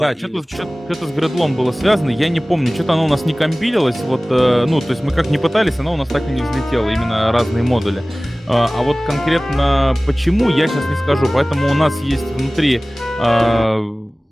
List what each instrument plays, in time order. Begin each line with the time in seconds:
0.51 grand piano D2 D3 G#3 C4 F4, kick, ride
0.93 grand piano G#4, hi-hat pedal, ride
1.17 grand piano G4
1.22 snare, ride
1.37 grand piano G#2 D#3 A#3 C4, hi-hat pedal, ride
1.41 grand piano F#4
1.65 ride
1.76 grand piano C2 G2 D#3, kick
1.80 grand piano A#3, ride
1.85 grand piano D4 F4
2.23 ride
2.66 grand piano G2 D3 B3 F4 G4, hi-hat pedal, ride
3.08 grand piano D2 D3 C4 F4 G#4, kick, ride
3.52 grand piano C5, hi-hat pedal, ride
3.67 grand piano D5
3.80 grand piano F5, ride
3.93 grand piano G#2 D#3 C4, hi-hat pedal, ride
3.97 grand piano F#4 A#4
4.23 ride
4.38 grand piano C2 G2 D#3 D4 F4 A#4, kick, ride
4.66 snare
4.81 grand piano D5, hi-hat pedal, ride
5.03 grand piano C5
5.09 kick, ride
5.23 grand piano G2 G3 D4 F4, ride
5.27 grand piano B4
5.52 ride
5.67 upright bass C2, kick, ride
6.10 grand piano A#3 D4 D#4 F4, hi-hat pedal, ride
6.38 trumpet D4, ride
6.53 trumpet D#4, hi-hat pedal, ride
6.83 trumpet E4
6.95 upright bass F2, trumpet F4, kick, ride
7.39 grand piano A3 D4 D#4 G4, hi-hat pedal, ride
7.66 ride
7.81 ride
8.09 snare
8.24 upright bass A#1, kick, ride
8.52 trumpet G4, ride
8.67 trumpet A4, hi-hat pedal, ride
9.10 grand piano A3 C4 D4 F4, trumpet F4, hi-hat pedal, ride
9.38 trumpet G4, ride
9.52 upright bass C2, trumpet G#4, kick, ride
9.95 hi-hat pedal, ride
10.24 ride
10.38 upright bass C3, grand piano G#3 A#3 E4 G4, trumpet A#4, ride
10.67 trumpet C5, snare, ride
10.81 upright bass F2
11.11 grand piano G#3 C4 D#4 G4, trumpet G#4
11.25 trumpet A#4, hi-hat pedal, ride
11.53 trumpet C5, ride
11.67 grand piano G#3 C4 D#4 G#4, hi-hat pedal
11.96 ride
12.10 upright bass C#2, grand piano G#3 B3 F4 G4, kick, ride
12.39 ride
12.54 hi-hat pedal
12.82 ride
12.97 trumpet B4, hi-hat pedal, ride
13.24 trumpet C#5, ride
13.39 upright bass C2, grand piano B3 D#4 E4 F#4, kick, ride
13.44 trumpet C5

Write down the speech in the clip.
Да, что-то, что-то с гредлом было связано, я не помню. Что-то оно у нас не компилилось, вот, э, ну, то есть мы как не пытались, оно у нас так и не взлетело, именно разные модули. А, а вот конкретно почему, я сейчас не скажу. Поэтому у нас есть внутри... А,